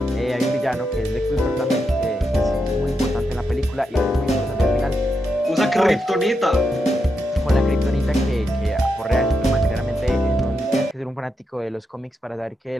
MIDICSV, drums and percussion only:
0, 0, Header, 1, 2, 480
1, 0, Start_track
1, 0, Key_signature, 0, "major"
1, 0, Tempo, 645161
1, 1741, Time_signature, 4, 2, 24, 8
1, 8116, End_track
2, 0, Start_track
2, 0, Title_t, "Drums"
2, 58, Note_on_c, 9, 51, 54
2, 65, Note_on_c, 9, 82, 40
2, 68, Note_on_c, 9, 38, 37
2, 133, Note_off_c, 9, 51, 0
2, 140, Note_off_c, 9, 82, 0
2, 143, Note_off_c, 9, 38, 0
2, 208, Note_on_c, 9, 82, 45
2, 211, Note_on_c, 9, 38, 32
2, 282, Note_off_c, 9, 82, 0
2, 285, Note_off_c, 9, 38, 0
2, 297, Note_on_c, 9, 44, 52
2, 297, Note_on_c, 9, 51, 70
2, 303, Note_on_c, 9, 82, 53
2, 305, Note_on_c, 9, 38, 99
2, 372, Note_off_c, 9, 44, 0
2, 372, Note_off_c, 9, 51, 0
2, 377, Note_off_c, 9, 82, 0
2, 379, Note_off_c, 9, 38, 0
2, 449, Note_on_c, 9, 82, 49
2, 523, Note_off_c, 9, 82, 0
2, 540, Note_on_c, 9, 51, 59
2, 542, Note_on_c, 9, 64, 65
2, 542, Note_on_c, 9, 82, 49
2, 614, Note_off_c, 9, 51, 0
2, 617, Note_off_c, 9, 64, 0
2, 617, Note_off_c, 9, 82, 0
2, 684, Note_on_c, 9, 51, 44
2, 692, Note_on_c, 9, 82, 41
2, 759, Note_off_c, 9, 51, 0
2, 766, Note_off_c, 9, 82, 0
2, 781, Note_on_c, 9, 51, 75
2, 784, Note_on_c, 9, 82, 66
2, 855, Note_off_c, 9, 51, 0
2, 858, Note_off_c, 9, 82, 0
2, 930, Note_on_c, 9, 82, 43
2, 1005, Note_off_c, 9, 82, 0
2, 1020, Note_on_c, 9, 82, 46
2, 1023, Note_on_c, 9, 36, 83
2, 1030, Note_on_c, 9, 51, 61
2, 1095, Note_off_c, 9, 82, 0
2, 1098, Note_off_c, 9, 36, 0
2, 1104, Note_off_c, 9, 51, 0
2, 1166, Note_on_c, 9, 63, 63
2, 1166, Note_on_c, 9, 82, 47
2, 1167, Note_on_c, 9, 51, 42
2, 1173, Note_on_c, 9, 38, 34
2, 1241, Note_off_c, 9, 51, 0
2, 1241, Note_off_c, 9, 63, 0
2, 1241, Note_off_c, 9, 82, 0
2, 1248, Note_off_c, 9, 38, 0
2, 1266, Note_on_c, 9, 44, 50
2, 1266, Note_on_c, 9, 51, 66
2, 1267, Note_on_c, 9, 82, 64
2, 1268, Note_on_c, 9, 38, 113
2, 1340, Note_off_c, 9, 44, 0
2, 1340, Note_off_c, 9, 51, 0
2, 1341, Note_off_c, 9, 82, 0
2, 1342, Note_off_c, 9, 38, 0
2, 1405, Note_on_c, 9, 36, 90
2, 1405, Note_on_c, 9, 63, 60
2, 1405, Note_on_c, 9, 82, 44
2, 1479, Note_off_c, 9, 36, 0
2, 1479, Note_off_c, 9, 63, 0
2, 1479, Note_off_c, 9, 82, 0
2, 1507, Note_on_c, 9, 64, 65
2, 1507, Note_on_c, 9, 82, 45
2, 1509, Note_on_c, 9, 51, 60
2, 1582, Note_off_c, 9, 64, 0
2, 1582, Note_off_c, 9, 82, 0
2, 1583, Note_off_c, 9, 51, 0
2, 1643, Note_on_c, 9, 36, 92
2, 1651, Note_on_c, 9, 82, 45
2, 1655, Note_on_c, 9, 38, 35
2, 1718, Note_off_c, 9, 36, 0
2, 1725, Note_off_c, 9, 82, 0
2, 1729, Note_off_c, 9, 38, 0
2, 1744, Note_on_c, 9, 36, 115
2, 1744, Note_on_c, 9, 82, 58
2, 1747, Note_on_c, 9, 51, 66
2, 1819, Note_off_c, 9, 36, 0
2, 1819, Note_off_c, 9, 82, 0
2, 1821, Note_off_c, 9, 51, 0
2, 1892, Note_on_c, 9, 82, 44
2, 1967, Note_off_c, 9, 82, 0
2, 1981, Note_on_c, 9, 51, 53
2, 1991, Note_on_c, 9, 38, 37
2, 1993, Note_on_c, 9, 82, 45
2, 2055, Note_off_c, 9, 51, 0
2, 2066, Note_off_c, 9, 38, 0
2, 2068, Note_off_c, 9, 82, 0
2, 2134, Note_on_c, 9, 38, 33
2, 2135, Note_on_c, 9, 82, 44
2, 2208, Note_off_c, 9, 38, 0
2, 2209, Note_off_c, 9, 82, 0
2, 2225, Note_on_c, 9, 44, 51
2, 2225, Note_on_c, 9, 51, 74
2, 2228, Note_on_c, 9, 82, 55
2, 2233, Note_on_c, 9, 38, 108
2, 2299, Note_off_c, 9, 44, 0
2, 2299, Note_off_c, 9, 51, 0
2, 2302, Note_off_c, 9, 82, 0
2, 2307, Note_off_c, 9, 38, 0
2, 2374, Note_on_c, 9, 82, 47
2, 2449, Note_off_c, 9, 82, 0
2, 2465, Note_on_c, 9, 51, 60
2, 2471, Note_on_c, 9, 64, 64
2, 2471, Note_on_c, 9, 82, 46
2, 2539, Note_off_c, 9, 51, 0
2, 2546, Note_off_c, 9, 64, 0
2, 2546, Note_off_c, 9, 82, 0
2, 2600, Note_on_c, 9, 36, 75
2, 2614, Note_on_c, 9, 82, 39
2, 2675, Note_off_c, 9, 36, 0
2, 2688, Note_off_c, 9, 82, 0
2, 2700, Note_on_c, 9, 36, 87
2, 2701, Note_on_c, 9, 51, 75
2, 2709, Note_on_c, 9, 82, 69
2, 2774, Note_off_c, 9, 36, 0
2, 2776, Note_off_c, 9, 51, 0
2, 2783, Note_off_c, 9, 82, 0
2, 2848, Note_on_c, 9, 82, 43
2, 2922, Note_off_c, 9, 82, 0
2, 2943, Note_on_c, 9, 36, 84
2, 2943, Note_on_c, 9, 82, 47
2, 2951, Note_on_c, 9, 51, 68
2, 3017, Note_off_c, 9, 36, 0
2, 3017, Note_off_c, 9, 82, 0
2, 3026, Note_off_c, 9, 51, 0
2, 3084, Note_on_c, 9, 36, 87
2, 3088, Note_on_c, 9, 63, 64
2, 3088, Note_on_c, 9, 82, 48
2, 3158, Note_off_c, 9, 36, 0
2, 3162, Note_off_c, 9, 63, 0
2, 3162, Note_off_c, 9, 82, 0
2, 3181, Note_on_c, 9, 82, 66
2, 3186, Note_on_c, 9, 44, 46
2, 3186, Note_on_c, 9, 51, 68
2, 3188, Note_on_c, 9, 38, 105
2, 3255, Note_off_c, 9, 82, 0
2, 3260, Note_off_c, 9, 44, 0
2, 3260, Note_off_c, 9, 51, 0
2, 3262, Note_off_c, 9, 38, 0
2, 3325, Note_on_c, 9, 63, 66
2, 3325, Note_on_c, 9, 82, 46
2, 3399, Note_off_c, 9, 63, 0
2, 3399, Note_off_c, 9, 82, 0
2, 3421, Note_on_c, 9, 36, 103
2, 3421, Note_on_c, 9, 64, 67
2, 3421, Note_on_c, 9, 82, 46
2, 3426, Note_on_c, 9, 51, 60
2, 3495, Note_off_c, 9, 36, 0
2, 3496, Note_off_c, 9, 64, 0
2, 3496, Note_off_c, 9, 82, 0
2, 3500, Note_off_c, 9, 51, 0
2, 3561, Note_on_c, 9, 82, 47
2, 3563, Note_on_c, 9, 51, 42
2, 3635, Note_off_c, 9, 82, 0
2, 3637, Note_off_c, 9, 51, 0
2, 3658, Note_on_c, 9, 82, 61
2, 3661, Note_on_c, 9, 51, 68
2, 3732, Note_off_c, 9, 82, 0
2, 3736, Note_off_c, 9, 51, 0
2, 3809, Note_on_c, 9, 82, 46
2, 3883, Note_off_c, 9, 82, 0
2, 3900, Note_on_c, 9, 51, 53
2, 3906, Note_on_c, 9, 82, 43
2, 3974, Note_off_c, 9, 51, 0
2, 3980, Note_off_c, 9, 82, 0
2, 4049, Note_on_c, 9, 82, 45
2, 4055, Note_on_c, 9, 38, 34
2, 4124, Note_off_c, 9, 82, 0
2, 4130, Note_off_c, 9, 38, 0
2, 4141, Note_on_c, 9, 44, 53
2, 4141, Note_on_c, 9, 51, 74
2, 4143, Note_on_c, 9, 82, 57
2, 4149, Note_on_c, 9, 38, 111
2, 4215, Note_off_c, 9, 44, 0
2, 4215, Note_off_c, 9, 51, 0
2, 4218, Note_off_c, 9, 82, 0
2, 4223, Note_off_c, 9, 38, 0
2, 4282, Note_on_c, 9, 82, 47
2, 4357, Note_off_c, 9, 82, 0
2, 4377, Note_on_c, 9, 64, 67
2, 4377, Note_on_c, 9, 82, 49
2, 4382, Note_on_c, 9, 51, 59
2, 4451, Note_off_c, 9, 64, 0
2, 4451, Note_off_c, 9, 82, 0
2, 4456, Note_off_c, 9, 51, 0
2, 4518, Note_on_c, 9, 82, 39
2, 4525, Note_on_c, 9, 51, 43
2, 4593, Note_off_c, 9, 82, 0
2, 4600, Note_off_c, 9, 51, 0
2, 4617, Note_on_c, 9, 82, 72
2, 4620, Note_on_c, 9, 51, 74
2, 4691, Note_off_c, 9, 82, 0
2, 4695, Note_off_c, 9, 51, 0
2, 4756, Note_on_c, 9, 82, 42
2, 4831, Note_off_c, 9, 82, 0
2, 4859, Note_on_c, 9, 82, 49
2, 4860, Note_on_c, 9, 36, 86
2, 4867, Note_on_c, 9, 51, 68
2, 4933, Note_off_c, 9, 82, 0
2, 4934, Note_off_c, 9, 36, 0
2, 4942, Note_off_c, 9, 51, 0
2, 4999, Note_on_c, 9, 63, 68
2, 4999, Note_on_c, 9, 82, 47
2, 5010, Note_on_c, 9, 38, 34
2, 5073, Note_off_c, 9, 63, 0
2, 5073, Note_off_c, 9, 82, 0
2, 5084, Note_off_c, 9, 38, 0
2, 5101, Note_on_c, 9, 44, 50
2, 5101, Note_on_c, 9, 51, 69
2, 5102, Note_on_c, 9, 82, 63
2, 5103, Note_on_c, 9, 38, 110
2, 5176, Note_off_c, 9, 44, 0
2, 5176, Note_off_c, 9, 51, 0
2, 5177, Note_off_c, 9, 82, 0
2, 5178, Note_off_c, 9, 38, 0
2, 5241, Note_on_c, 9, 36, 97
2, 5242, Note_on_c, 9, 63, 65
2, 5242, Note_on_c, 9, 82, 44
2, 5315, Note_off_c, 9, 36, 0
2, 5316, Note_off_c, 9, 63, 0
2, 5316, Note_off_c, 9, 82, 0
2, 5335, Note_on_c, 9, 64, 67
2, 5335, Note_on_c, 9, 82, 47
2, 5343, Note_on_c, 9, 51, 66
2, 5409, Note_off_c, 9, 64, 0
2, 5409, Note_off_c, 9, 82, 0
2, 5417, Note_off_c, 9, 51, 0
2, 5477, Note_on_c, 9, 36, 100
2, 5478, Note_on_c, 9, 82, 50
2, 5485, Note_on_c, 9, 38, 37
2, 5551, Note_off_c, 9, 36, 0
2, 5552, Note_off_c, 9, 82, 0
2, 5560, Note_off_c, 9, 38, 0
2, 5574, Note_on_c, 9, 51, 68
2, 5576, Note_on_c, 9, 82, 59
2, 5577, Note_on_c, 9, 36, 106
2, 5648, Note_off_c, 9, 51, 0
2, 5650, Note_off_c, 9, 82, 0
2, 5651, Note_off_c, 9, 36, 0
2, 5723, Note_on_c, 9, 82, 47
2, 5797, Note_off_c, 9, 82, 0
2, 5814, Note_on_c, 9, 51, 59
2, 5819, Note_on_c, 9, 82, 42
2, 5824, Note_on_c, 9, 38, 37
2, 5889, Note_off_c, 9, 51, 0
2, 5893, Note_off_c, 9, 82, 0
2, 5899, Note_off_c, 9, 38, 0
2, 5952, Note_on_c, 9, 51, 45
2, 5962, Note_on_c, 9, 82, 48
2, 5967, Note_on_c, 9, 38, 32
2, 6027, Note_off_c, 9, 51, 0
2, 6036, Note_off_c, 9, 82, 0
2, 6041, Note_off_c, 9, 38, 0
2, 6054, Note_on_c, 9, 82, 58
2, 6055, Note_on_c, 9, 44, 59
2, 6055, Note_on_c, 9, 51, 77
2, 6063, Note_on_c, 9, 38, 106
2, 6129, Note_off_c, 9, 82, 0
2, 6130, Note_off_c, 9, 44, 0
2, 6130, Note_off_c, 9, 51, 0
2, 6138, Note_off_c, 9, 38, 0
2, 6200, Note_on_c, 9, 82, 47
2, 6274, Note_off_c, 9, 82, 0
2, 6302, Note_on_c, 9, 51, 63
2, 6302, Note_on_c, 9, 64, 67
2, 6302, Note_on_c, 9, 82, 54
2, 6376, Note_off_c, 9, 51, 0
2, 6377, Note_off_c, 9, 64, 0
2, 6377, Note_off_c, 9, 82, 0
2, 6437, Note_on_c, 9, 36, 87
2, 6437, Note_on_c, 9, 82, 42
2, 6444, Note_on_c, 9, 51, 43
2, 6512, Note_off_c, 9, 36, 0
2, 6512, Note_off_c, 9, 82, 0
2, 6519, Note_off_c, 9, 51, 0
2, 6538, Note_on_c, 9, 36, 96
2, 6539, Note_on_c, 9, 82, 69
2, 6543, Note_on_c, 9, 51, 80
2, 6612, Note_off_c, 9, 36, 0
2, 6614, Note_off_c, 9, 82, 0
2, 6617, Note_off_c, 9, 51, 0
2, 6684, Note_on_c, 9, 82, 45
2, 6758, Note_off_c, 9, 82, 0
2, 6781, Note_on_c, 9, 36, 85
2, 6783, Note_on_c, 9, 64, 68
2, 6783, Note_on_c, 9, 82, 48
2, 6791, Note_on_c, 9, 51, 71
2, 6856, Note_off_c, 9, 36, 0
2, 6857, Note_off_c, 9, 64, 0
2, 6857, Note_off_c, 9, 82, 0
2, 6866, Note_off_c, 9, 51, 0
2, 6923, Note_on_c, 9, 36, 89
2, 6928, Note_on_c, 9, 63, 67
2, 6928, Note_on_c, 9, 82, 46
2, 6997, Note_off_c, 9, 36, 0
2, 7002, Note_off_c, 9, 63, 0
2, 7002, Note_off_c, 9, 82, 0
2, 7024, Note_on_c, 9, 82, 67
2, 7025, Note_on_c, 9, 44, 51
2, 7025, Note_on_c, 9, 51, 69
2, 7027, Note_on_c, 9, 38, 104
2, 7099, Note_off_c, 9, 44, 0
2, 7099, Note_off_c, 9, 51, 0
2, 7099, Note_off_c, 9, 82, 0
2, 7101, Note_off_c, 9, 38, 0
2, 7162, Note_on_c, 9, 36, 93
2, 7168, Note_on_c, 9, 63, 63
2, 7168, Note_on_c, 9, 82, 47
2, 7236, Note_off_c, 9, 36, 0
2, 7242, Note_off_c, 9, 63, 0
2, 7242, Note_off_c, 9, 82, 0
2, 7257, Note_on_c, 9, 64, 69
2, 7257, Note_on_c, 9, 82, 46
2, 7264, Note_on_c, 9, 51, 59
2, 7332, Note_off_c, 9, 64, 0
2, 7332, Note_off_c, 9, 82, 0
2, 7338, Note_off_c, 9, 51, 0
2, 7407, Note_on_c, 9, 82, 50
2, 7408, Note_on_c, 9, 38, 38
2, 7482, Note_off_c, 9, 82, 0
2, 7483, Note_off_c, 9, 38, 0
2, 7497, Note_on_c, 9, 36, 107
2, 7497, Note_on_c, 9, 51, 67
2, 7571, Note_off_c, 9, 36, 0
2, 7571, Note_off_c, 9, 51, 0
2, 7731, Note_on_c, 9, 36, 93
2, 7806, Note_off_c, 9, 36, 0
2, 7874, Note_on_c, 9, 51, 60
2, 7888, Note_on_c, 9, 38, 31
2, 7948, Note_off_c, 9, 51, 0
2, 7962, Note_off_c, 9, 38, 0
2, 7976, Note_on_c, 9, 44, 54
2, 7976, Note_on_c, 9, 51, 76
2, 7984, Note_on_c, 9, 38, 107
2, 8051, Note_off_c, 9, 44, 0
2, 8051, Note_off_c, 9, 51, 0
2, 8058, Note_off_c, 9, 38, 0
2, 8116, End_track
0, 0, End_of_file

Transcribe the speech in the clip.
eh, hay un villano que es Lex Luthor también, que pues, es muy importante en la película y va a ser muy importante al final, Usa eso. kriptonita. con la kriptonita que, que aporrea de Superman. Claramente es- no, no tienes que ser un fanático de los cómics para saber que